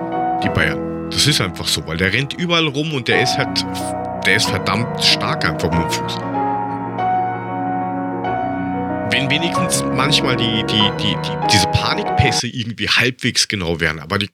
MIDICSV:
0, 0, Header, 1, 2, 480
1, 0, Start_track
1, 0, Key_signature, 4, "major"
1, 0, Tempo, 665927
1, 327, Time_signature, 4, 2, 24, 8
1, 2261, Key_signature, 5, "major"
1, 3686, Tempo, 630915
1, 6086, Tempo, 650759
1, 7046, Tempo, 623701
1, 9223, End_track
2, 0, Start_track
2, 0, Title_t, "Grand piano"
2, 0, Program_c, 0, 0
2, 0, Control_c, 0, 64, 127
2, 0, Note_on_c, 0, 35, 64
2, 0, Note_on_c, 0, 52, 41
2, 0, Note_on_c, 0, 54, 49
2, 0, Note_on_c, 0, 59, 46
2, 0, Note_on_c, 0, 63, 55
2, 0, Note_on_c, 0, 66, 61
2, 0, Note_on_c, 0, 75, 63
2, 0, Note_on_c, 0, 78, 75
2, 76, Note_off_c, 0, 78, 0
2, 87, Note_on_c, 0, 78, 70
2, 93, Note_off_c, 0, 52, 0
2, 95, Note_off_c, 0, 66, 0
2, 95, Note_on_c, 0, 66, 54
2, 102, Note_off_c, 0, 59, 0
2, 102, Note_on_c, 0, 59, 45
2, 217, Note_off_c, 0, 54, 0
2, 217, Note_on_c, 0, 54, 45
2, 286, Note_off_c, 0, 59, 0
2, 300, Note_on_c, 0, 40, 55
2, 304, Note_off_c, 0, 35, 0
2, 310, Note_on_c, 0, 56, 43
2, 315, Note_off_c, 0, 66, 0
2, 317, Note_on_c, 0, 59, 46
2, 318, Note_on_c, 0, 76, 64
2, 327, Note_off_c, 0, 78, 0
2, 329, Note_on_c, 0, 64, 48
2, 330, Note_on_c, 0, 71, 45
2, 333, Note_off_c, 0, 54, 0
2, 339, Control_c, 0, 64, 0
2, 342, Note_off_c, 0, 63, 0
2, 347, Note_off_c, 0, 75, 0
2, 474, Control_c, 0, 64, 127
2, 1992, Note_off_c, 0, 64, 0
2, 1992, Note_off_c, 0, 71, 0
2, 2015, Note_off_c, 0, 76, 0
2, 2219, Note_off_c, 0, 40, 0
2, 2224, Note_off_c, 0, 56, 0
2, 2227, Note_off_c, 0, 59, 0
2, 2247, Note_on_c, 0, 78, 72
2, 2254, Note_on_c, 0, 66, 63
2, 2266, Note_on_c, 0, 35, 66
2, 2276, Control_c, 0, 64, 0
2, 2382, Note_on_c, 0, 42, 50
2, 2401, Control_c, 0, 64, 127
2, 2500, Note_on_c, 0, 54, 51
2, 2571, Note_off_c, 0, 42, 0
2, 2620, Note_on_c, 0, 59, 44
2, 2690, Note_off_c, 0, 54, 0
2, 2740, Note_on_c, 0, 63, 53
2, 2810, Note_off_c, 0, 59, 0
2, 2855, Note_on_c, 0, 59, 41
2, 2931, Note_off_c, 0, 63, 0
2, 2977, Note_on_c, 0, 54, 46
2, 3051, Note_off_c, 0, 59, 0
2, 3101, Note_on_c, 0, 42, 42
2, 3171, Note_off_c, 0, 54, 0
2, 3187, Note_off_c, 0, 66, 0
2, 3193, Note_off_c, 0, 35, 0
2, 3208, Note_on_c, 0, 83, 84
2, 3213, Note_off_c, 0, 78, 0
2, 3216, Note_on_c, 0, 71, 58
2, 3220, Note_off_c, 0, 42, 0
2, 3222, Note_on_c, 0, 32, 67
2, 3232, Control_c, 0, 64, 0
2, 3340, Note_on_c, 0, 39, 42
2, 3344, Control_c, 0, 64, 127
2, 3458, Note_on_c, 0, 54, 51
2, 3526, Note_off_c, 0, 39, 0
2, 3566, Note_on_c, 0, 59, 45
2, 3642, Note_off_c, 0, 54, 0
2, 3681, Note_on_c, 0, 63, 54
2, 3755, Note_off_c, 0, 59, 0
2, 3802, Note_on_c, 0, 66, 53
2, 3875, Note_off_c, 0, 63, 0
2, 3924, Note_on_c, 0, 63, 51
2, 3994, Note_off_c, 0, 66, 0
2, 4046, Note_on_c, 0, 59, 50
2, 4114, Note_off_c, 0, 63, 0
2, 4130, Note_off_c, 0, 71, 0
2, 4135, Note_off_c, 0, 32, 0
2, 4146, Note_on_c, 0, 82, 84
2, 4151, Note_on_c, 0, 70, 67
2, 4156, Note_off_c, 0, 83, 0
2, 4157, Note_on_c, 0, 34, 70
2, 4164, Note_off_c, 0, 59, 0
2, 4177, Control_c, 0, 64, 0
2, 4281, Note_on_c, 0, 46, 52
2, 4296, Control_c, 0, 64, 127
2, 4398, Note_on_c, 0, 54, 50
2, 4475, Note_off_c, 0, 46, 0
2, 4520, Note_on_c, 0, 61, 51
2, 4595, Note_off_c, 0, 54, 0
2, 4609, Note_off_c, 0, 70, 0
2, 4619, Note_on_c, 0, 80, 77
2, 4632, Note_on_c, 0, 68, 57
2, 4637, Note_off_c, 0, 82, 0
2, 4638, Note_on_c, 0, 54, 55
2, 4716, Note_off_c, 0, 61, 0
2, 4764, Note_on_c, 0, 61, 43
2, 4835, Note_off_c, 0, 54, 0
2, 4883, Note_on_c, 0, 54, 54
2, 4958, Note_off_c, 0, 61, 0
2, 5006, Note_on_c, 0, 46, 43
2, 5078, Note_off_c, 0, 54, 0
2, 5091, Note_off_c, 0, 68, 0
2, 5110, Note_on_c, 0, 78, 90
2, 5115, Note_off_c, 0, 80, 0
2, 5118, Note_on_c, 0, 66, 65
2, 5125, Note_on_c, 0, 54, 52
2, 5200, Note_off_c, 0, 46, 0
2, 5244, Note_on_c, 0, 46, 47
2, 5320, Note_off_c, 0, 54, 0
2, 5363, Note_on_c, 0, 54, 53
2, 5439, Note_off_c, 0, 46, 0
2, 5486, Note_on_c, 0, 61, 50
2, 5558, Note_off_c, 0, 54, 0
2, 5610, Note_on_c, 0, 54, 54
2, 5679, Note_off_c, 0, 61, 0
2, 5738, Note_on_c, 0, 61, 56
2, 5800, Note_off_c, 0, 54, 0
2, 5858, Note_on_c, 0, 54, 48
2, 5924, Note_off_c, 0, 61, 0
2, 5970, Note_on_c, 0, 46, 51
2, 6045, Note_off_c, 0, 54, 0
2, 6052, Note_off_c, 0, 66, 0
2, 6055, Note_off_c, 0, 34, 0
2, 6056, Note_off_c, 0, 78, 0
2, 6067, Note_on_c, 0, 78, 87
2, 6081, Note_on_c, 0, 66, 65
2, 6087, Note_on_c, 0, 35, 67
2, 6089, Note_off_c, 0, 46, 0
2, 6103, Control_c, 0, 64, 0
2, 6195, Note_on_c, 0, 42, 57
2, 6210, Control_c, 0, 64, 127
2, 6306, Note_on_c, 0, 54, 52
2, 6388, Note_off_c, 0, 42, 0
2, 6436, Note_on_c, 0, 59, 56
2, 6503, Note_off_c, 0, 54, 0
2, 6549, Note_on_c, 0, 63, 61
2, 6629, Note_off_c, 0, 59, 0
2, 6674, Note_on_c, 0, 59, 47
2, 6748, Note_off_c, 0, 63, 0
2, 6801, Note_on_c, 0, 54, 57
2, 6874, Note_off_c, 0, 59, 0
2, 6918, Note_on_c, 0, 42, 53
2, 6998, Note_off_c, 0, 54, 0
2, 7014, Note_off_c, 0, 66, 0
2, 7018, Note_off_c, 0, 35, 0
2, 7030, Note_on_c, 0, 85, 93
2, 7037, Note_off_c, 0, 78, 0
2, 7042, Note_on_c, 0, 73, 73
2, 7043, Note_off_c, 0, 42, 0
2, 7045, Note_on_c, 0, 37, 75
2, 7060, Control_c, 0, 64, 0
2, 7173, Control_c, 0, 64, 127
2, 7176, Note_on_c, 0, 49, 50
2, 7301, Note_on_c, 0, 54, 60
2, 7366, Note_off_c, 0, 49, 0
2, 7415, Note_on_c, 0, 58, 54
2, 7487, Note_off_c, 0, 54, 0
2, 7530, Note_on_c, 0, 64, 66
2, 7604, Note_off_c, 0, 58, 0
2, 7649, Note_on_c, 0, 66, 62
2, 7721, Note_off_c, 0, 64, 0
2, 7772, Note_on_c, 0, 70, 63
2, 7840, Note_off_c, 0, 66, 0
2, 7894, Note_on_c, 0, 66, 64
2, 7961, Note_off_c, 0, 70, 0
2, 7975, Note_off_c, 0, 73, 0
2, 7978, Note_off_c, 0, 37, 0
2, 7995, Note_on_c, 0, 83, 99
2, 7999, Note_off_c, 0, 85, 0
2, 8002, Note_on_c, 0, 71, 74
2, 8009, Note_on_c, 0, 39, 80
2, 8011, Note_off_c, 0, 66, 0
2, 8022, Control_c, 0, 64, 0
2, 8131, Note_on_c, 0, 51, 59
2, 8154, Control_c, 0, 64, 127
2, 8248, Note_on_c, 0, 54, 58
2, 8322, Note_off_c, 0, 51, 0
2, 8361, Note_on_c, 0, 59, 55
2, 8441, Note_off_c, 0, 54, 0
2, 8456, Note_off_c, 0, 71, 0
2, 8470, Note_on_c, 0, 80, 101
2, 8481, Note_on_c, 0, 68, 69
2, 8483, Note_off_c, 0, 83, 0
2, 8489, Note_on_c, 0, 63, 67
2, 8558, Note_off_c, 0, 59, 0
2, 8608, Note_on_c, 0, 59, 54
2, 8681, Note_off_c, 0, 63, 0
2, 8737, Note_on_c, 0, 54, 55
2, 8800, Note_off_c, 0, 59, 0
2, 8854, Note_on_c, 0, 51, 49
2, 8924, Note_off_c, 0, 54, 0
2, 8933, Note_off_c, 0, 68, 0
2, 8959, Note_off_c, 0, 80, 0
2, 8963, Note_on_c, 0, 78, 80
2, 8969, Note_on_c, 0, 66, 63
2, 8973, Note_on_c, 0, 54, 56
2, 9043, Note_off_c, 0, 51, 0
2, 9094, Note_on_c, 0, 51, 54
2, 9162, Note_off_c, 0, 54, 0
2, 9223, Note_off_c, 0, 39, 0
2, 9223, Note_off_c, 0, 51, 0
2, 9223, Note_off_c, 0, 66, 0
2, 9223, Note_off_c, 0, 78, 0
2, 9223, End_track
0, 0, End_of_file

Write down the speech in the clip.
die Bayern. Das ist einfach so, weil der rennt überall rum und der ist halt, der ist verdammt stark einfach mit dem Fuß. Wenn wenigstens manchmal die, die, die, die, diese Panikpässe irgendwie halbwegs genau wären, aber die